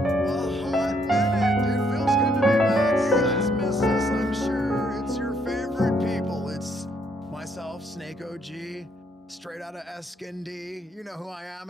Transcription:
0.00 1.08 F#2 soft
0.00 0.33 C#3 soft
0.00 1.14 C#5 medium
0.05 0.77 D5 medium
0.19 0.57 F#3 soft
0.43 0.80 A4 soft
0.65 1.03 C#4 soft
0.73 1.10 E5 medium
0.89 1.12 F#3 soft
1.09 2.41 G#2 soft
1.09 1.44 F5 medium
1.33 1.69 G#3 soft
1.42 2.10 F#5 medium
1.57 1.92 B3 soft
1.78 2.14 G#4 soft
2.00 2.36 C#4 soft
2.07 2.44 G#5 medium
2.22 2.45 B3 soft
2.42 3.13 A2 medium
2.42 2.62 C#5 medium
2.60 2.79 E5 medium
2.69 3.06 A3 soft
2.76 3.13 D5 medium
2.91 3.12 C#4 soft
2.91 3.12 F#4 soft
3.12 3.83 B1 soft
3.12 3.85 B4 medium
3.37 3.76 G#3 soft
3.61 3.83 D4 soft
3.61 3.84 F#4 soft
3.80 4.68 C#2 medium
3.80 4.72 A4 medium
4.11 4.60 A3 soft
4.41 4.70 C#4 soft
4.41 4.70 F#4 soft
4.70 5.77 C#2 soft
4.70 5.79 G#4 medium
5.09 5.68 B3 soft
5.46 5.78 C#4 soft
5.46 5.78 F4 soft
5.78 10.59 F#2 soft
5.78 10.59 C#3 soft
5.78 10.59 A3 soft
5.78 10.59 C#4 soft
5.78 10.57 F#4 soft

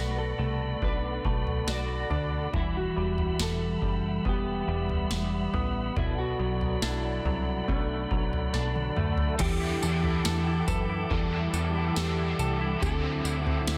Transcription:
0.00 0.34 B1 loud
0.00 2.53 B2 medium
0.00 0.38 A3 medium
0.00 1.67 F#4 medium
0.00 2.50 A4 medium
0.00 0.18 B4 medium
0.00 2.50 D5 medium
0.00 2.49 F#5 medium
0.00 9.35 B5 medium
0.18 0.84 A4 medium
0.39 0.77 C2 medium
0.39 1.24 A3 medium
0.82 1.20 B1 medium
0.82 2.09 D4 medium
0.82 1.69 B4 loud
0.82 kick medium
1.25 1.63 B1 medium
1.25 2.62 A3 medium
1.25 kick medium
1.47 floor tom medium
1.67 2.05 B1 loud
1.67 2.99 F#4 medium
1.67 2.29 D5 medium
1.67 snare loud
2.10 2.48 D2 medium
2.10 2.62 D4 medium
2.10 floor tom medium
2.53 2.91 E1 loud
2.53 5.96 E3 medium
2.53 5.92 G3 medium
2.53 2.77 E4 medium
2.53 5.93 E5 medium
2.53 9.35 F#5 medium
2.53 kick loud
2.53 floor tom loud
2.77 3.42 F#4 medium
2.96 3.34 E1 medium
2.96 3.81 G3 medium
3.18 floor tom medium
3.39 3.77 E1 loud
3.39 4.28 A4 medium
3.39 snare medium
3.82 4.20 F#1 medium
3.82 4.67 G3 medium
3.82 kick medium
4.25 4.63 E1 loud
4.25 5.53 B3 medium
4.25 5.51 G4 medium
4.25 kick medium
4.67 5.05 E1 medium
4.67 6.05 G3 medium
4.89 floor tom medium
5.10 5.48 E1 medium
5.10 snare medium
5.53 5.91 A1 medium
5.53 7.68 B3 medium
5.53 floor tom medium
5.96 6.34 B1 loud
5.96 9.39 B2 medium
5.96 6.18 E4 loud
5.96 9.36 A4 medium
5.96 9.36 D5 medium
5.96 kick loud
5.96 floor tom loud
6.18 6.84 F#4 medium
6.39 6.77 B1 medium
6.39 7.25 F#3 medium
6.61 floor tom medium
6.82 7.20 B1 loud
6.82 8.54 D4 medium
6.82 7.68 E4 medium
6.82 snare loud
7.25 7.63 C2 medium
7.25 8.10 F#3 medium
7.25 floor tom medium
7.68 8.06 B1 loud
7.68 8.96 A3 medium
7.68 8.92 D4 medium
7.68 kick medium
8.11 8.49 B1 medium
8.11 9.63 F#3 soft
8.11 kick medium
8.33 floor tom medium
8.53 8.91 B1 loud
8.53 9.60 D4 medium
8.53 snare medium
8.76 high tom medium
8.96 9.34 D2 medium
8.96 12.47 A3 medium
8.96 mid tom medium
9.17 floor tom medium
9.39 9.77 E2 loud
9.39 9.82 E3 medium
9.39 11.10 E3 medium
9.39 9.82 G3 medium
9.39 9.83 D4 medium
9.39 9.83 E4 medium
9.39 10.67 G4 medium
9.39 12.79 A4 medium
9.39 9.81 A4 medium
9.39 13.77 F#5 medium
9.39 12.79 G5 medium
9.39 13.77 D6 medium
9.39 kick loud
9.39 floor tom loud
9.39 crash medium
9.39 tambourine medium
9.61 10.03 E4 medium
9.82 10.20 E2 medium
9.82 11.11 D4 soft
9.82 11.12 E4 soft
9.82 10.25 A4 medium
9.82 11.13 A4 soft
9.82 tambourine medium
10.04 10.46 E4 medium
10.04 floor tom medium
10.25 10.63 E2 loud
10.25 10.68 A4 medium
10.25 snare loud
10.25 tambourine medium
10.47 10.89 E4 medium
10.68 11.06 F#2 medium
10.68 11.53 A4 medium
10.68 11.08 B4 medium
10.68 kick medium
10.68 floor tom medium
10.68 tambourine medium
10.89 11.32 E4 medium
11.10 11.48 E2 loud
11.10 12.81 E3 medium
11.10 11.94 G3 medium
11.10 11.96 D4 medium
11.10 11.97 E4 medium
11.10 11.96 A4 medium
11.10 11.98 A4 medium
11.10 kick medium
11.10 floor tom medium
11.32 11.75 E4 medium
11.53 11.91 E2 loud
11.53 11.96 A4 medium
11.53 tambourine medium
11.75 12.18 E4 soft
11.95 12.34 E2 loud
11.95 12.82 G3 medium
11.95 12.83 D4 medium
11.95 12.83 E4 medium
11.95 12.57 G4 medium
11.95 12.39 A4 medium
11.95 13.77 A4 medium
11.95 snare loud
11.95 tambourine medium
12.18 12.60 E4 medium
12.39 12.77 C2 medium
12.39 13.77 A4 medium
12.39 tambourine medium
12.61 13.24 E4 medium
12.80 13.20 D2 loud
12.80 13.77 D3 medium
12.80 13.77 F#3 medium
12.80 13.77 C4 medium
12.80 13.77 A4 loud
12.80 13.77 E5 medium
12.80 kick loud
12.80 floor tom loud
12.80 tambourine medium
12.85 13.77 E4 medium
13.03 13.46 C4 medium
13.24 13.62 D2 medium
13.24 13.67 E4 medium
13.24 tambourine medium
13.46 13.77 C4 medium
13.46 floor tom medium
13.67 13.77 D2 loud
13.67 13.77 E4 medium
13.67 snare loud
13.67 tambourine medium

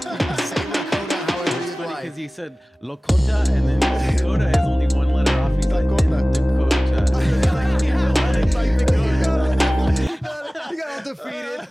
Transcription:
0.00 1.61 C4 medium
0.00 1.61 G4 medium
0.00 1.61 D#5 medium
0.00 closed hi-hat medium
0.00 riser medium
0.20 kick loud
0.20 snare medium
0.30 mid tom medium
0.38 snare medium
0.38 closed hi-hat medium
0.56 kick loud
0.56 snare medium
0.74 snare medium
0.74 closed hi-hat medium
0.92 kick loud
0.92 snare medium
1.10 snare medium
1.10 closed hi-hat medium
1.28 kick loud
1.28 snare medium
1.47 snare medium
1.47 mid tom medium
1.51 closed hi-hat medium
3.09 4.71 C2 loud
3.09 10.07 G3 medium
3.09 10.07 D#4 medium
3.09 8.85 C5 medium
3.09 kick loud
3.09 closed hi-hat medium
3.09 crash loud
3.18 mid tom medium
3.45 closed hi-hat medium
3.81 3.88 G5 medium
3.81 snare loud
3.81 closed hi-hat medium
3.91 3.97 G5 medium
4.09 kick medium
4.18 closed hi-hat medium
4.36 mid tom medium
4.54 4.81 F5 medium
4.54 kick loud
4.54 closed hi-hat medium
4.63 mid tom medium
4.72 5.46 C2 loud
4.90 closed hi-hat medium
5.26 snare loud
5.26 closed hi-hat medium
5.44 5.79 G1 loud
5.44 mid tom soft
5.62 closed hi-hat medium
5.80 5.97 C2 medium
5.98 7.60 C2 loud
5.98 kick loud
5.98 closed hi-hat medium
6.08 mid tom medium
6.35 closed hi-hat medium
6.71 snare loud
6.71 closed hi-hat medium
6.98 kick medium
7.07 closed hi-hat medium
7.25 mid tom medium
7.43 kick loud
7.43 closed hi-hat medium
7.52 mid tom medium
7.61 8.35 C2 loud
7.79 closed hi-hat medium
8.16 snare loud
8.16 closed hi-hat medium
8.34 8.71 G1 loud
8.34 closed hi-hat soft
8.34 mid tom soft
8.43 kick medium
8.52 closed hi-hat medium
8.70 8.86 C2 loud
8.79 closed hi-hat soft
8.88 10.07 C2 loud
8.88 10.07 A#4 medium
8.88 kick loud
8.88 closed hi-hat medium
8.97 mid tom soft
9.24 closed hi-hat medium
9.60 9.66 G5 medium
9.60 snare loud
9.60 closed hi-hat medium
9.69 9.75 G5 medium
9.87 kick medium
9.96 closed hi-hat medium

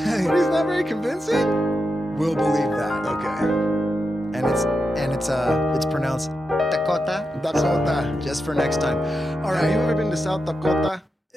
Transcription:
0.00 1.30 D#2 medium
0.00 1.30 D#3 medium
0.00 0.28 D#4 medium
0.00 0.29 G4 medium
0.00 0.30 A#4 medium
0.00 0.10 G5 medium
0.28 1.08 D#4 medium
0.28 1.09 G4 medium
0.28 1.10 A#4 medium
0.28 1.10 C5 medium
1.31 3.36 G#1 medium
1.31 3.36 G#2 medium
1.31 2.12 D#4 medium
1.31 2.13 G#4 medium
1.31 2.13 C5 medium
1.31 2.14 G#5 medium
2.35 3.16 D#4 medium
2.35 3.16 G#4 medium
2.35 3.17 C5 medium
2.35 2.44 G5 medium
2.46 2.76 G#5 medium
2.72 2.89 D#6 soft
2.72 2.88 G#6 soft
2.90 3.06 C6 medium
2.90 3.06 F6 medium
3.07 3.23 A#5 medium
3.07 3.23 D#6 medium
3.24 3.57 G5 soft
3.24 3.57 C6 medium
3.39 4.40 G#1 medium
3.39 4.40 G#2 medium
3.39 4.19 D#4 medium
3.39 4.20 G#4 medium
3.39 3.48 B4 medium
3.49 4.25 C5 medium
4.42 5.44 A#1 medium
4.42 5.44 A#2 medium
4.42 5.23 C4 medium
4.42 5.23 G4 medium
4.42 5.24 G#4 medium
4.42 5.24 A#4 medium
4.42 4.52 C#5 medium
4.52 5.28 D5 medium
5.46 7.51 D#2 medium
5.46 7.51 D#3 medium
5.46 6.26 G4 medium
5.46 6.27 A#4 medium
5.50 6.28 D#5 medium
6.49 7.30 G4 medium
6.49 7.30 A#4 medium
6.49 6.58 C#5 medium
6.60 7.35 D#5 loud
7.53 8.54 D2 medium
7.53 8.54 D3 medium
7.53 8.33 D4 medium
7.53 8.34 F4 medium
7.53 8.34 G#4 medium
7.53 8.35 A#4 medium
7.53 7.62 D#5 medium
7.64 8.38 F5 medium
8.56 9.57 D#2 medium
8.56 9.57 D#3 medium
8.56 9.36 C#4 medium
8.56 9.37 F4 medium
8.56 9.37 G#4 medium
8.56 9.38 A#4 medium
8.56 9.38 D#5 loud
9.59 10.60 D#2 medium
9.59 10.60 D#3 medium
9.59 10.39 G#4 medium
9.59 9.68 B4 medium
9.63 10.41 D#5 medium
9.68 10.44 C5 medium
10.63 10.88 D#2 medium
10.63 10.88 D#3 medium
10.63 10.70 F#4 medium
10.63 10.88 A#4 medium
10.63 10.88 D#5 medium
10.69 10.88 G4 medium

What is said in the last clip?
but he's not very convincing. We'll believe that. Okay, And it's and it's uh it's pronounced Dakota. Dakota. So, just for next time. All Have right, you ever been to South Dakota?